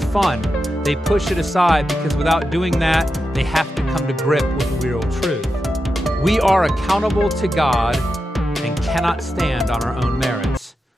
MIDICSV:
0, 0, Header, 1, 7, 480
1, 0, Start_track
1, 0, Key_signature, -1, "minor"
1, 0, Tempo, 416667
1, 1223, Time_signature, 4, 2, 24, 8
1, 12179, End_track
2, 0, Start_track
2, 0, Title_t, "Synth bell"
2, 0, Program_c, 0, 98
2, 6980, Note_on_c, 0, 86, 116
2, 7658, Note_off_c, 0, 86, 0
2, 7702, Note_on_c, 0, 84, 80
2, 8856, Note_off_c, 0, 84, 0
2, 8900, Note_on_c, 0, 86, 104
2, 9815, Note_off_c, 0, 86, 0
2, 10824, Note_on_c, 0, 88, 104
2, 11500, Note_off_c, 0, 88, 0
2, 11546, Note_on_c, 0, 86, 78
2, 12179, Note_off_c, 0, 86, 0
2, 12179, End_track
3, 0, Start_track
3, 0, Title_t, "Synth pluck"
3, 0, Program_c, 1, 84
3, 0, Note_on_c, 1, 76, 86
3, 219, Note_off_c, 1, 76, 0
3, 264, Note_on_c, 1, 74, 88
3, 602, Note_off_c, 1, 74, 0
3, 624, Note_on_c, 1, 72, 88
3, 962, Note_off_c, 1, 72, 0
3, 984, Note_on_c, 1, 72, 73
3, 1186, Note_off_c, 1, 72, 0
3, 1221, Note_on_c, 1, 74, 89
3, 1424, Note_off_c, 1, 74, 0
3, 1459, Note_on_c, 1, 76, 84
3, 2137, Note_off_c, 1, 76, 0
3, 2182, Note_on_c, 1, 74, 91
3, 2521, Note_off_c, 1, 74, 0
3, 2544, Note_on_c, 1, 76, 74
3, 2645, Note_off_c, 1, 76, 0
3, 2663, Note_on_c, 1, 77, 76
3, 2865, Note_off_c, 1, 77, 0
3, 3141, Note_on_c, 1, 72, 94
3, 3344, Note_off_c, 1, 72, 0
3, 3382, Note_on_c, 1, 76, 91
3, 4060, Note_off_c, 1, 76, 0
3, 4104, Note_on_c, 1, 74, 80
3, 4442, Note_off_c, 1, 74, 0
3, 4462, Note_on_c, 1, 72, 88
3, 4801, Note_off_c, 1, 72, 0
3, 4819, Note_on_c, 1, 70, 83
3, 5023, Note_off_c, 1, 70, 0
3, 5062, Note_on_c, 1, 72, 96
3, 5265, Note_off_c, 1, 72, 0
3, 5302, Note_on_c, 1, 74, 83
3, 5979, Note_off_c, 1, 74, 0
3, 6023, Note_on_c, 1, 72, 84
3, 6361, Note_off_c, 1, 72, 0
3, 6386, Note_on_c, 1, 74, 75
3, 6486, Note_off_c, 1, 74, 0
3, 6502, Note_on_c, 1, 76, 83
3, 6705, Note_off_c, 1, 76, 0
3, 6979, Note_on_c, 1, 74, 97
3, 7183, Note_off_c, 1, 74, 0
3, 7220, Note_on_c, 1, 76, 88
3, 7898, Note_off_c, 1, 76, 0
3, 7940, Note_on_c, 1, 74, 89
3, 8280, Note_off_c, 1, 74, 0
3, 8303, Note_on_c, 1, 72, 88
3, 8641, Note_off_c, 1, 72, 0
3, 8663, Note_on_c, 1, 72, 72
3, 8866, Note_off_c, 1, 72, 0
3, 8902, Note_on_c, 1, 74, 94
3, 9105, Note_off_c, 1, 74, 0
3, 9141, Note_on_c, 1, 76, 85
3, 9819, Note_off_c, 1, 76, 0
3, 9864, Note_on_c, 1, 74, 87
3, 10202, Note_off_c, 1, 74, 0
3, 10224, Note_on_c, 1, 76, 74
3, 10325, Note_off_c, 1, 76, 0
3, 10344, Note_on_c, 1, 77, 75
3, 10546, Note_off_c, 1, 77, 0
3, 10823, Note_on_c, 1, 72, 95
3, 11025, Note_off_c, 1, 72, 0
3, 11064, Note_on_c, 1, 76, 90
3, 11740, Note_off_c, 1, 76, 0
3, 11787, Note_on_c, 1, 74, 82
3, 12124, Note_off_c, 1, 74, 0
3, 12144, Note_on_c, 1, 72, 86
3, 12179, Note_off_c, 1, 72, 0
3, 12179, End_track
4, 0, Start_track
4, 0, Title_t, "Analog synth pad"
4, 0, Program_c, 2, 89
4, 0, Note_on_c, 2, 53, 91
4, 0, Note_on_c, 2, 62, 82
4, 0, Note_on_c, 2, 69, 96
4, 3104, Note_off_c, 2, 53, 0
4, 3104, Note_off_c, 2, 69, 0
4, 3105, Note_off_c, 2, 62, 0
4, 3142, Note_on_c, 2, 52, 86
4, 3142, Note_on_c, 2, 60, 83
4, 3142, Note_on_c, 2, 67, 99
4, 6944, Note_off_c, 2, 52, 0
4, 6944, Note_off_c, 2, 60, 0
4, 6944, Note_off_c, 2, 67, 0
4, 6984, Note_on_c, 2, 69, 101
4, 6985, Note_on_c, 2, 53, 91
4, 6985, Note_on_c, 2, 62, 80
4, 10785, Note_off_c, 2, 69, 0
4, 10786, Note_off_c, 2, 53, 0
4, 10786, Note_off_c, 2, 62, 0
4, 10821, Note_on_c, 2, 52, 91
4, 10822, Note_on_c, 2, 60, 81
4, 10822, Note_on_c, 2, 67, 99
4, 12179, Note_off_c, 2, 52, 0
4, 12179, Note_off_c, 2, 60, 0
4, 12179, Note_off_c, 2, 67, 0
4, 12179, End_track
5, 0, Start_track
5, 0, Title_t, "Grand piano"
5, 0, Program_c, 3, 0
5, 0, Control_c, 3, 64, 127
5, 0, Note_on_c, 3, 50, 71
5, 0, Note_on_c, 3, 57, 65
5, 0, Note_on_c, 3, 65, 66
5, 0, Note_on_c, 3, 74, 79
5, 3082, Note_off_c, 3, 50, 0
5, 3092, Note_off_c, 3, 57, 0
5, 3102, Note_off_c, 3, 65, 0
5, 3112, Note_off_c, 3, 74, 0
5, 3118, Note_on_c, 3, 48, 75
5, 3138, Note_on_c, 3, 55, 65
5, 3157, Note_on_c, 3, 64, 69
5, 3159, Control_c, 3, 64, 0
5, 3177, Note_on_c, 3, 72, 74
5, 3378, Control_c, 3, 64, 127
5, 6925, Note_off_c, 3, 48, 0
5, 6934, Note_off_c, 3, 55, 0
5, 6944, Note_off_c, 3, 64, 0
5, 6953, Note_on_c, 3, 50, 69
5, 6954, Note_off_c, 3, 72, 0
5, 6972, Note_on_c, 3, 57, 64
5, 6991, Note_on_c, 3, 65, 64
5, 7000, Control_c, 3, 64, 0
5, 7011, Note_on_c, 3, 74, 80
5, 7206, Control_c, 3, 64, 127
5, 10762, Note_off_c, 3, 50, 0
5, 10772, Note_off_c, 3, 57, 0
5, 10781, Note_off_c, 3, 65, 0
5, 10791, Note_off_c, 3, 74, 0
5, 10799, Note_on_c, 3, 48, 74
5, 10818, Note_on_c, 3, 55, 65
5, 10837, Note_on_c, 3, 64, 67
5, 10839, Control_c, 3, 64, 0
5, 10856, Note_on_c, 3, 72, 72
5, 11012, Control_c, 3, 64, 127
5, 12179, Note_off_c, 3, 48, 0
5, 12179, Note_off_c, 3, 55, 0
5, 12179, Note_off_c, 3, 64, 0
5, 12179, Note_off_c, 3, 72, 0
5, 12179, End_track
6, 0, Start_track
6, 0, Title_t, "808-style bass"
6, 0, Program_c, 4, 38
6, 23, Note_on_c, 4, 38, 105
6, 484, Note_off_c, 4, 38, 0
6, 503, Note_on_c, 4, 38, 109
6, 1194, Note_off_c, 4, 38, 0
6, 1223, Note_on_c, 4, 38, 116
6, 1453, Note_off_c, 4, 38, 0
6, 1462, Note_on_c, 4, 38, 109
6, 1693, Note_off_c, 4, 38, 0
6, 1944, Note_on_c, 4, 50, 108
6, 2404, Note_off_c, 4, 50, 0
6, 2423, Note_on_c, 4, 38, 106
6, 3114, Note_off_c, 4, 38, 0
6, 3144, Note_on_c, 4, 36, 115
6, 3374, Note_off_c, 4, 36, 0
6, 3383, Note_on_c, 4, 36, 109
6, 3613, Note_off_c, 4, 36, 0
6, 3624, Note_on_c, 4, 36, 109
6, 3854, Note_off_c, 4, 36, 0
6, 3863, Note_on_c, 4, 36, 103
6, 4093, Note_off_c, 4, 36, 0
6, 4343, Note_on_c, 4, 48, 109
6, 5034, Note_off_c, 4, 48, 0
6, 5062, Note_on_c, 4, 36, 118
6, 5293, Note_off_c, 4, 36, 0
6, 5302, Note_on_c, 4, 36, 115
6, 5664, Note_on_c, 4, 38, 102
6, 5682, Note_off_c, 4, 36, 0
6, 5778, Note_off_c, 4, 38, 0
6, 5783, Note_on_c, 4, 40, 108
6, 6013, Note_off_c, 4, 40, 0
6, 6262, Note_on_c, 4, 36, 105
6, 6493, Note_off_c, 4, 36, 0
6, 6502, Note_on_c, 4, 36, 109
6, 6733, Note_off_c, 4, 36, 0
6, 6743, Note_on_c, 4, 36, 102
6, 6974, Note_off_c, 4, 36, 0
6, 6984, Note_on_c, 4, 38, 115
6, 7214, Note_off_c, 4, 38, 0
6, 7223, Note_on_c, 4, 38, 107
6, 7453, Note_off_c, 4, 38, 0
6, 7462, Note_on_c, 4, 38, 106
6, 7693, Note_off_c, 4, 38, 0
6, 7703, Note_on_c, 4, 38, 107
6, 8164, Note_off_c, 4, 38, 0
6, 8182, Note_on_c, 4, 38, 107
6, 8874, Note_off_c, 4, 38, 0
6, 8902, Note_on_c, 4, 38, 115
6, 9133, Note_off_c, 4, 38, 0
6, 9142, Note_on_c, 4, 38, 106
6, 9373, Note_off_c, 4, 38, 0
6, 9622, Note_on_c, 4, 50, 110
6, 10083, Note_off_c, 4, 50, 0
6, 10102, Note_on_c, 4, 38, 107
6, 10794, Note_off_c, 4, 38, 0
6, 10823, Note_on_c, 4, 36, 121
6, 11053, Note_off_c, 4, 36, 0
6, 11062, Note_on_c, 4, 36, 110
6, 11293, Note_off_c, 4, 36, 0
6, 11303, Note_on_c, 4, 36, 106
6, 11533, Note_off_c, 4, 36, 0
6, 11543, Note_on_c, 4, 36, 107
6, 11773, Note_off_c, 4, 36, 0
6, 12023, Note_on_c, 4, 48, 104
6, 12179, Note_off_c, 4, 48, 0
6, 12179, End_track
7, 0, Start_track
7, 0, Title_t, "Drums"
7, 23, Note_on_c, 9, 36, 97
7, 138, Note_off_c, 9, 36, 0
7, 263, Note_on_c, 9, 38, 108
7, 264, Note_on_c, 9, 39, 87
7, 264, Note_on_c, 9, 42, 90
7, 379, Note_off_c, 9, 38, 0
7, 379, Note_off_c, 9, 39, 0
7, 379, Note_off_c, 9, 42, 0
7, 503, Note_on_c, 9, 36, 101
7, 618, Note_off_c, 9, 36, 0
7, 741, Note_on_c, 9, 42, 88
7, 856, Note_off_c, 9, 42, 0
7, 983, Note_on_c, 9, 42, 84
7, 1098, Note_off_c, 9, 42, 0
7, 1223, Note_on_c, 9, 36, 106
7, 1223, Note_on_c, 9, 42, 76
7, 1338, Note_off_c, 9, 36, 0
7, 1339, Note_off_c, 9, 42, 0
7, 1463, Note_on_c, 9, 36, 98
7, 1463, Note_on_c, 9, 46, 75
7, 1464, Note_on_c, 9, 38, 98
7, 1465, Note_on_c, 9, 39, 77
7, 1578, Note_off_c, 9, 36, 0
7, 1579, Note_off_c, 9, 38, 0
7, 1579, Note_off_c, 9, 46, 0
7, 1580, Note_off_c, 9, 39, 0
7, 1703, Note_on_c, 9, 42, 80
7, 1818, Note_off_c, 9, 42, 0
7, 1944, Note_on_c, 9, 36, 96
7, 2059, Note_off_c, 9, 36, 0
7, 2184, Note_on_c, 9, 38, 106
7, 2185, Note_on_c, 9, 39, 84
7, 2185, Note_on_c, 9, 42, 89
7, 2299, Note_off_c, 9, 38, 0
7, 2300, Note_off_c, 9, 39, 0
7, 2300, Note_off_c, 9, 42, 0
7, 2423, Note_on_c, 9, 36, 104
7, 2423, Note_on_c, 9, 42, 65
7, 2538, Note_off_c, 9, 42, 0
7, 2539, Note_off_c, 9, 36, 0
7, 2662, Note_on_c, 9, 42, 83
7, 2777, Note_off_c, 9, 42, 0
7, 2784, Note_on_c, 9, 37, 106
7, 2899, Note_off_c, 9, 37, 0
7, 2905, Note_on_c, 9, 37, 74
7, 3020, Note_off_c, 9, 37, 0
7, 3143, Note_on_c, 9, 36, 111
7, 3144, Note_on_c, 9, 42, 76
7, 3259, Note_off_c, 9, 36, 0
7, 3259, Note_off_c, 9, 42, 0
7, 3383, Note_on_c, 9, 36, 94
7, 3384, Note_on_c, 9, 42, 60
7, 3464, Note_off_c, 9, 42, 0
7, 3464, Note_on_c, 9, 42, 58
7, 3498, Note_off_c, 9, 36, 0
7, 3544, Note_off_c, 9, 42, 0
7, 3544, Note_on_c, 9, 42, 62
7, 3622, Note_off_c, 9, 42, 0
7, 3622, Note_on_c, 9, 42, 77
7, 3737, Note_off_c, 9, 42, 0
7, 3863, Note_on_c, 9, 36, 96
7, 3978, Note_off_c, 9, 36, 0
7, 4103, Note_on_c, 9, 38, 105
7, 4103, Note_on_c, 9, 39, 82
7, 4103, Note_on_c, 9, 42, 91
7, 4218, Note_off_c, 9, 38, 0
7, 4218, Note_off_c, 9, 42, 0
7, 4219, Note_off_c, 9, 39, 0
7, 4342, Note_on_c, 9, 36, 104
7, 4457, Note_off_c, 9, 36, 0
7, 4580, Note_on_c, 9, 42, 83
7, 4695, Note_off_c, 9, 42, 0
7, 4822, Note_on_c, 9, 42, 89
7, 4937, Note_off_c, 9, 42, 0
7, 5062, Note_on_c, 9, 36, 108
7, 5063, Note_on_c, 9, 42, 75
7, 5178, Note_off_c, 9, 36, 0
7, 5178, Note_off_c, 9, 42, 0
7, 5302, Note_on_c, 9, 36, 92
7, 5303, Note_on_c, 9, 38, 96
7, 5303, Note_on_c, 9, 46, 75
7, 5304, Note_on_c, 9, 39, 75
7, 5418, Note_off_c, 9, 36, 0
7, 5418, Note_off_c, 9, 46, 0
7, 5419, Note_off_c, 9, 38, 0
7, 5419, Note_off_c, 9, 39, 0
7, 5542, Note_on_c, 9, 42, 77
7, 5657, Note_off_c, 9, 42, 0
7, 5783, Note_on_c, 9, 36, 96
7, 5898, Note_off_c, 9, 36, 0
7, 6024, Note_on_c, 9, 38, 106
7, 6024, Note_on_c, 9, 42, 89
7, 6025, Note_on_c, 9, 39, 85
7, 6139, Note_off_c, 9, 38, 0
7, 6140, Note_off_c, 9, 39, 0
7, 6140, Note_off_c, 9, 42, 0
7, 6262, Note_on_c, 9, 42, 63
7, 6263, Note_on_c, 9, 36, 102
7, 6377, Note_off_c, 9, 42, 0
7, 6378, Note_off_c, 9, 36, 0
7, 6503, Note_on_c, 9, 36, 64
7, 6503, Note_on_c, 9, 42, 88
7, 6618, Note_off_c, 9, 36, 0
7, 6618, Note_off_c, 9, 42, 0
7, 6624, Note_on_c, 9, 42, 51
7, 6739, Note_off_c, 9, 42, 0
7, 6743, Note_on_c, 9, 36, 99
7, 6858, Note_off_c, 9, 36, 0
7, 6864, Note_on_c, 9, 38, 98
7, 6979, Note_off_c, 9, 38, 0
7, 6983, Note_on_c, 9, 36, 106
7, 6984, Note_on_c, 9, 42, 74
7, 7098, Note_off_c, 9, 36, 0
7, 7099, Note_off_c, 9, 42, 0
7, 7222, Note_on_c, 9, 36, 96
7, 7224, Note_on_c, 9, 42, 57
7, 7304, Note_off_c, 9, 42, 0
7, 7304, Note_on_c, 9, 42, 57
7, 7338, Note_off_c, 9, 36, 0
7, 7384, Note_off_c, 9, 42, 0
7, 7384, Note_on_c, 9, 42, 60
7, 7463, Note_off_c, 9, 42, 0
7, 7463, Note_on_c, 9, 42, 82
7, 7578, Note_off_c, 9, 42, 0
7, 7703, Note_on_c, 9, 36, 95
7, 7818, Note_off_c, 9, 36, 0
7, 7943, Note_on_c, 9, 38, 105
7, 7943, Note_on_c, 9, 39, 84
7, 7943, Note_on_c, 9, 42, 92
7, 8058, Note_off_c, 9, 38, 0
7, 8058, Note_off_c, 9, 39, 0
7, 8058, Note_off_c, 9, 42, 0
7, 8182, Note_on_c, 9, 36, 105
7, 8297, Note_off_c, 9, 36, 0
7, 8420, Note_on_c, 9, 42, 84
7, 8535, Note_off_c, 9, 42, 0
7, 8662, Note_on_c, 9, 42, 87
7, 8777, Note_off_c, 9, 42, 0
7, 8902, Note_on_c, 9, 36, 104
7, 8902, Note_on_c, 9, 42, 76
7, 9018, Note_off_c, 9, 36, 0
7, 9018, Note_off_c, 9, 42, 0
7, 9142, Note_on_c, 9, 36, 98
7, 9142, Note_on_c, 9, 46, 77
7, 9143, Note_on_c, 9, 38, 98
7, 9144, Note_on_c, 9, 39, 77
7, 9257, Note_off_c, 9, 36, 0
7, 9258, Note_off_c, 9, 38, 0
7, 9258, Note_off_c, 9, 46, 0
7, 9259, Note_off_c, 9, 39, 0
7, 9380, Note_on_c, 9, 42, 80
7, 9495, Note_off_c, 9, 42, 0
7, 9622, Note_on_c, 9, 36, 96
7, 9737, Note_off_c, 9, 36, 0
7, 9862, Note_on_c, 9, 38, 106
7, 9862, Note_on_c, 9, 42, 90
7, 9863, Note_on_c, 9, 39, 82
7, 9977, Note_off_c, 9, 38, 0
7, 9978, Note_off_c, 9, 39, 0
7, 9978, Note_off_c, 9, 42, 0
7, 10101, Note_on_c, 9, 42, 65
7, 10102, Note_on_c, 9, 36, 105
7, 10216, Note_off_c, 9, 42, 0
7, 10217, Note_off_c, 9, 36, 0
7, 10341, Note_on_c, 9, 42, 85
7, 10456, Note_off_c, 9, 42, 0
7, 10462, Note_on_c, 9, 37, 109
7, 10578, Note_off_c, 9, 37, 0
7, 10584, Note_on_c, 9, 37, 72
7, 10699, Note_off_c, 9, 37, 0
7, 10823, Note_on_c, 9, 36, 110
7, 10823, Note_on_c, 9, 42, 74
7, 10938, Note_off_c, 9, 36, 0
7, 10938, Note_off_c, 9, 42, 0
7, 11062, Note_on_c, 9, 36, 99
7, 11062, Note_on_c, 9, 42, 58
7, 11143, Note_off_c, 9, 42, 0
7, 11143, Note_on_c, 9, 42, 57
7, 11177, Note_off_c, 9, 36, 0
7, 11223, Note_off_c, 9, 42, 0
7, 11223, Note_on_c, 9, 42, 62
7, 11302, Note_off_c, 9, 42, 0
7, 11302, Note_on_c, 9, 42, 80
7, 11418, Note_off_c, 9, 42, 0
7, 11543, Note_on_c, 9, 36, 95
7, 11658, Note_off_c, 9, 36, 0
7, 11784, Note_on_c, 9, 38, 107
7, 11784, Note_on_c, 9, 42, 87
7, 11785, Note_on_c, 9, 39, 84
7, 11899, Note_off_c, 9, 38, 0
7, 11900, Note_off_c, 9, 39, 0
7, 11900, Note_off_c, 9, 42, 0
7, 12023, Note_on_c, 9, 36, 105
7, 12138, Note_off_c, 9, 36, 0
7, 12179, End_track
0, 0, End_of_file